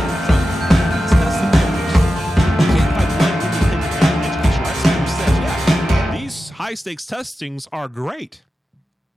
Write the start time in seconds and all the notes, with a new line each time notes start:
Already playing: F2 C3 F3 F4 F6
0.07 D3 A3 C4 F4 A4, open hi-hat
0.29 F2 C4 F6, kick, open hi-hat
0.48 C4 F4 A4, open hi-hat
0.53 F3
0.60 F2 G6
0.68 F3 A3 C4 F4 A4, kick, snare, open hi-hat
0.90 F#2 F4 F6, open hi-hat
1.11 G2 G3 A#3 D4 A#4, kick, open hi-hat
1.32 D3, open hi-hat
1.42 G3
1.53 F3 G3 A#3 D4 A#4, kick, snare, open hi-hat
1.74 E2 A#3 D4 A#4, open hi-hat
1.86 snare
1.94 F2 F3 C4 F4 A4, kick, open hi-hat
2.16 F3 C4 F4 A4, open hi-hat
2.26 F2
2.37 F3 A3 C4 F4 A4, kick, snare
2.47 kick
2.57 A1 G4, snare
2.69 floor tom
2.76 D2 D3 F3 A3 D4, kick, closed hi-hat
2.80 F4
2.98 A3 D4 F4, kick, closed hi-hat
3.10 F2, closed hi-hat
3.18 D3 F3 A3 D4 F4, snare, closed hi-hat
3.39 A1 A3 D4 F4, closed hi-hat
3.52 snare, closed hi-hat
3.59 D3 A3 D4 F4, kick, closed hi-hat
3.72 D2
3.81 D3 A3 D4 F4, closed hi-hat
3.91 closed hi-hat
4.01 D2 D3 F3 A3 D4 F4, snare, closed hi-hat
4.22 A3 D4 F4, closed hi-hat
4.34 D2
4.43 C2 C3 F3 G3 C4 F4 G4, kick, closed hi-hat
4.65 G3 C4 F4 G4, closed hi-hat
4.74 C2, closed hi-hat
4.84 C3 F3 G3 C4 F4 G4, snare, closed hi-hat
5.06 C2 G3 C4 F4 G4, closed hi-hat
5.18 snare, closed hi-hat
5.27 F3 G3 C4, kick, closed hi-hat
5.31 F4
5.37 C2
5.47 F3 G3 F4 G4, closed hi-hat
5.52 C3 C4
5.58 C2, closed hi-hat
5.67 F3 G3 C4, snare, closed hi-hat
5.71 F4 G4
5.89 F1 F3 A3 F4, kick, crash
5.93 C4